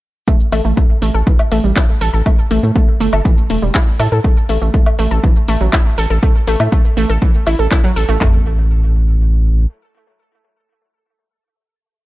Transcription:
0.28 synth arpeggio sound A3, kick, shaker
0.40 shaker
0.52 analog synth bass A1, synth arpeggio sound A3, open hi-hat, low woodblock, shaker
0.65 analog synth bass A1, synth arpeggio sound A3, shaker
0.77 synth arpeggio sound A3, kick, shaker
1.02 analog synth bass A1, synth arpeggio sound A3, open hi-hat, shaker
1.14 analog synth bass A1, synth arpeggio sound A4, shaker
1.27 synth arpeggio sound E3, kick, shaker
1.39 low woodblock, shaker
1.52 analog synth bass A1, synth arpeggio sound A3, open hi-hat, shaker
1.64 analog synth bass A1, synth arpeggio sound G3, shaker
1.76 synth arpeggio sound E4, kick, clap, shaker
2.01 analog synth bass A1, synth arpeggio sound A4, open hi-hat, shaker
2.13 analog synth bass A1, synth arpeggio sound A4, shaker
2.26 synth arpeggio sound A3, kick, low woodblock, shaker
2.38 shaker
2.51 analog synth bass A1, synth arpeggio sound A3, open hi-hat, shaker
2.63 analog synth bass A2, synth arpeggio sound A3, shaker
2.76 synth arpeggio sound A3, kick, shaker
3.00 analog synth bass G1, synth arpeggio sound A3, open hi-hat, shaker
3.13 analog synth bass G1, synth arpeggio sound A4, low woodblock, shaker
3.25 synth arpeggio sound E3, kick, shaker
3.38 shaker
3.50 analog synth bass E1, synth arpeggio sound A3, open hi-hat, shaker
3.62 analog synth bass E1, synth arpeggio sound G3, shaker
3.75 synth arpeggio sound E4, kick, clap, shaker
3.99 analog synth bass A2, synth arpeggio sound A4, open hi-hat, low woodblock, shaker
4.12 analog synth bass A2, synth arpeggio sound A4, shaker
4.24 synth arpeggio sound A3, kick, shaker
4.37 shaker
4.49 analog synth bass A1, synth arpeggio sound A3, open hi-hat, shaker
4.62 analog synth bass A1, synth arpeggio sound A3, shaker
4.74 synth arpeggio sound A3, kick, shaker
4.86 low woodblock
4.99 analog synth bass A1, synth arpeggio sound A3, open hi-hat, shaker
5.11 analog synth bass A1, synth arpeggio sound A4, shaker
5.23 synth arpeggio sound E3, kick, shaker
5.36 shaker
5.48 analog synth bass A1, synth arpeggio sound A3, open hi-hat, shaker
5.61 analog synth bass A1, synth arpeggio sound F#3, shaker
5.73 synth arpeggio sound E4, kick, clap, low woodblock, shaker
5.98 analog synth bass A1, synth arpeggio sound A4, open hi-hat, shaker
6.10 analog synth bass A1, synth arpeggio sound A4, shaker
6.23 synth arpeggio sound A3, kick, shaker
6.35 shaker
6.47 analog synth bass A1, synth arpeggio sound A3, open hi-hat, shaker
6.60 analog synth bass A2, synth arpeggio sound A3, low woodblock, shaker
6.72 synth arpeggio sound A3, kick, shaker
6.85 shaker
6.97 analog synth bass A1, synth arpeggio sound A3, open hi-hat, shaker
7.09 analog synth bass A1, synth arpeggio sound A4, shaker
7.22 synth arpeggio sound E3, kick, shaker
7.34 shaker
7.47 analog synth bass A1, synth arpeggio sound E4, open hi-hat, low woodblock, shaker
7.59 analog synth bass A1, synth arpeggio sound A4, shaker
7.71 synth arpeggio sound E4, kick, clap, shaker
7.84 synth arpeggio sound F#3
7.96 analog synth bass A1, synth arpeggio sound A4, open hi-hat, shaker
8.09 analog synth bass A1, synth arpeggio sound A3, shaker
8.21 analog synth bass A1, synth arpeggio sound A3, kick, clap, floor tom

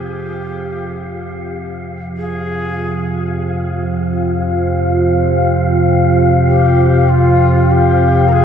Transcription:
Already playing: synth drone F2 C3, ambient pad F4 C5 F5 G5, shakuhachi G4, synth texture F5
2.17 shakuhachi G#4
6.49 shakuhachi G4
7.09 shakuhachi F4
7.71 shakuhachi G4
8.28 shakuhachi A#4
8.32 shakuhachi G#4

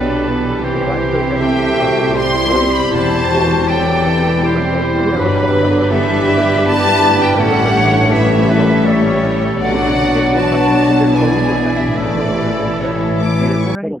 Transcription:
Already playing: double bass section B1, cello section B2, harp B2 B3 D4 G4 B4 D5, bassoon F#3, french horn section B3 G4, clarinet D4, viola section G4, violin section A4 D5, oboe B4, flute D5
0.07 viola section D4
0.26 bassoon E3, viola section B3, harp D4
0.44 viola section G3
0.62 double bass section C2, harp C3, cello section C3, viola section E3 G4, french horn section C4 E4, clarinet E4, violin section G4, oboe C5
0.82 viola section G3
1.01 viola section C4, clarinet G4
1.20 viola section E4
1.38 bassoon A3, viola section C4, harp E4, clarinet G4, oboe C5, violin section E5 G5, flute G5
1.58 viola section G3
1.78 viola section E3, clarinet F#4, harp G4
1.96 viola section G3
2.14 bassoon G3, viola section C4, clarinet E4, violin section C5 C6, harp C5, flute C6
2.34 viola section E4
2.52 viola section C4, harp E4
2.72 viola section G3, flute B5, violin section B5
2.89 double bass section E1, cello section E2, harp E2, viola section C3, clarinet E4, oboe C5, violin section C5, flute A5
2.94 violin section A5
3.09 viola section E3
3.27 harp E3, viola section G3, clarinet F#4
3.47 viola section C4
3.66 bassoon F#3, viola section G3, harp E4, clarinet G4, violin section A4 G5, oboe D5, flute G5
3.85 viola section E3
4.05 viola section C3, bassoon E3, harp G4
4.23 viola section E3
4.42 viola section G3, bassoon G3, clarinet E4, violin section G4, harp C5, oboe C5
4.62 viola section C4
4.77 viola section G3, clarinet E4, harp E4
4.82 violin section C5
4.99 viola section E3
5.16 double bass section G1, harp G2, cello section G2, viola section E3 G4, bassoon F#3, french horn section B3 D4, clarinet D4, violin section B4, oboe B4
5.36 viola section G3
5.54 harp D3, viola section B3
5.71 viola section D4
5.89 bassoon E3, viola section B3, harp E4, clarinet G4, violin section A4 E5, oboe B4, flute E5
6.07 viola section G3
6.26 viola section E3, bassoon G3, harp G4, violin section G4
6.44 viola section G3
6.64 viola section B3, clarinet E4, violin section B4 A5, harp D5, flute A5
6.83 viola section D4
7.02 viola section B3, harp E4
7.21 viola section G3, flute G5, violin section G5
7.39 double bass section A1, harp A2, cello section A2, viola section E3, french horn section G3 C#4, bassoon A3, clarinet C#4, violin section A4 F#5, oboe C#5, flute F#5
7.57 viola section G3
7.76 harp E3, viola section A3, clarinet D4, violin section C#5
7.94 viola section C#4
8.10 bassoon A3, viola section A3, harp E4, violin section B4 E5, oboe C#5, flute E5
8.14 clarinet E4
8.31 viola section G3
8.48 viola section E3, harp G4, violin section A4, oboe B4
8.66 viola section G3
8.84 bassoon G3, viola section A3, clarinet G4, oboe A4, violin section C#5, harp C#5
9.04 viola section C#4
9.23 viola section A3, harp E4
9.42 viola section G3
9.59 double bass section B1, cello section B2, harp B2, viola section D3 F#4, french horn section F#3 D4, bassoon F#3, clarinet D4, violin section D5 F#5, oboe D5, flute F#5
9.79 viola section F#3
10.00 harp B3, viola section B3
10.18 viola section D4
10.34 viola section B3, harp D4, violin section B4 A5, flute A5
10.56 viola section F#3
10.74 viola section D3, violin section F#4, harp F#4
10.94 viola section F#3
11.13 harp B2, viola section E3 E4, bassoon E3, french horn section E3, violin section G#4 G#5, oboe D5, flute G#5
11.17 clarinet E4
11.34 viola section G#3
11.54 viola section B3, harp E4 D5
11.75 viola section D4, violin section E5, flute E5
11.95 double bass section A1, cello section A2, harp A2, viola section C#3, bassoon E3, french horn section E4, clarinet E4, violin section A4 D5, flute D5, oboe E5
12.18 viola section E3
12.39 harp E3, viola section A3
12.61 viola section E3
12.79 viola section C#3, bassoon E3, harp E4, clarinet E4, violin section C#5, flute C#5, oboe E5
13.02 viola section E3
13.19 viola section A3, harp E5, violin section D6
13.42 viola section E3
13.60 viola section C#3, violin section C#6
13.64 harp E4

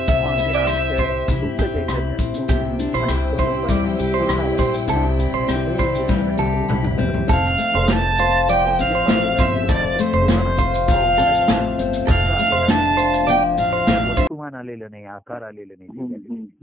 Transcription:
Already playing: steel-string acoustic guitar C4 E4 G4, violin E5
0.07 upright bass C2, steel-string acoustic guitar C3, clean electric guitar E5, kick, shaker
0.38 steel-string acoustic guitar E4, shaker
0.53 clean electric guitar D5, shaker
0.67 steel-string acoustic guitar C4, cross-stick, shaker
0.98 steel-string acoustic guitar G4, clean electric guitar C5, kick, shaker
1.28 upright bass C2, steel-string acoustic guitar E4, kick, shaker
1.43 upright bass G2
1.59 steel-string acoustic guitar C4, clean electric guitar G4, kick, shaker
1.74 upright bass E2
1.88 upright bass C2, steel-string acoustic guitar E4, cross-stick, shaker
2.19 upright bass A#1, steel-string acoustic guitar C4, kick, shaker
2.34 shaker
2.48 upright bass C2, steel-string acoustic guitar C3, string section E4 G4 C5 G5, clean electric guitar G4, kick, shaker
2.65 cross-stick
2.79 steel-string acoustic guitar D4, shaker
2.94 upright bass A#1, steel-string acoustic guitar E4, clean electric guitar C5
3.09 upright bass C2, steel-string acoustic guitar C4, cross-stick, shaker
3.38 upright bass C2, steel-string acoustic guitar E4, clean electric guitar C5, kick, shaker
3.68 upright bass D2, steel-string acoustic guitar G3, clean electric guitar D5, kick, shaker
3.99 upright bass C2, steel-string acoustic guitar G4, shaker
4.14 clean electric guitar C5
4.28 upright bass C2, steel-string acoustic guitar E4, cross-stick, shaker
4.58 upright bass A#1, steel-string acoustic guitar C4, clean electric guitar C5, kick, shaker
4.74 shaker
4.88 upright bass C2, steel-string acoustic guitar C3, clean electric guitar A4, string section D5, shaker
5.04 cross-stick
5.19 steel-string acoustic guitar E4, shaker
5.33 upright bass A#1, clean electric guitar C5
5.48 upright bass C2, steel-string acoustic guitar C4, cross-stick, shaker
5.78 upright bass C2, steel-string acoustic guitar E4, clean electric guitar C5, kick, shaker
5.95 shaker
6.08 upright bass D2, steel-string acoustic guitar G3, kick, snare
6.38 upright bass C2, steel-string acoustic guitar G4, clean electric guitar A4, high tom
6.68 upright bass C2, steel-string acoustic guitar E4, mid tom
6.84 mid tom
6.98 upright bass G1, steel-string acoustic guitar C4, floor tom
7.14 floor tom
7.28 upright bass F1, steel-string acoustic guitar F2, clean electric guitar A4, violin F5, kick, shaker
7.44 snare
7.58 steel-string acoustic guitar A3, shaker
7.74 upright bass F1, clean electric guitar C5
7.88 steel-string acoustic guitar C4, snare, shaker
7.92 violin A5
8.18 steel-string acoustic guitar F4, clean electric guitar C5, shaker
8.49 steel-string acoustic guitar F3, clean electric guitar D5, violin G5, shaker
8.79 upright bass A1, steel-string acoustic guitar C4, violin F5, shaker
8.95 clean electric guitar C5
9.08 upright bass A1, steel-string acoustic guitar A3, snare, shaker
9.38 upright bass G1, steel-string acoustic guitar C4, clean electric guitar C5, violin E5, kick, shaker
9.69 upright bass F1, steel-string acoustic guitar F2, clean electric guitar A4, violin D5, kick, shaker
9.99 steel-string acoustic guitar A3, violin C5, shaker
10.13 upright bass F1, clean electric guitar C5
10.28 steel-string acoustic guitar C4, violin C5, snare, shaker
10.57 steel-string acoustic guitar F4, clean electric guitar C5, kick, shaker
10.74 shaker
10.88 steel-string acoustic guitar F3, violin F5, kick, shaker
11.18 upright bass A1, steel-string acoustic guitar C4, clean electric guitar A4, shaker
11.35 shaker
11.48 upright bass A1, steel-string acoustic guitar A3, snare, shaker
11.78 upright bass G1, steel-string acoustic guitar C4, shaker
11.93 shaker
12.07 upright bass F1, steel-string acoustic guitar F2, clean electric guitar A4, violin F5, kick, shaker
12.24 snare
12.39 steel-string acoustic guitar A3, shaker
12.52 upright bass F1, clean electric guitar C5
12.68 steel-string acoustic guitar D4, violin A5, snare, shaker
12.97 steel-string acoustic guitar F4, clean electric guitar C5, shaker
13.14 shaker
13.27 steel-string acoustic guitar F3, clean electric guitar D5, violin G5, shaker
13.57 upright bass A1, steel-string acoustic guitar D4, violin F5, shaker
13.73 clean electric guitar C5
13.87 upright bass A1, steel-string acoustic guitar A3, snare, shaker
14.17 upright bass G1, steel-string acoustic guitar D4, clean electric guitar C5, violin E5, kick, shaker

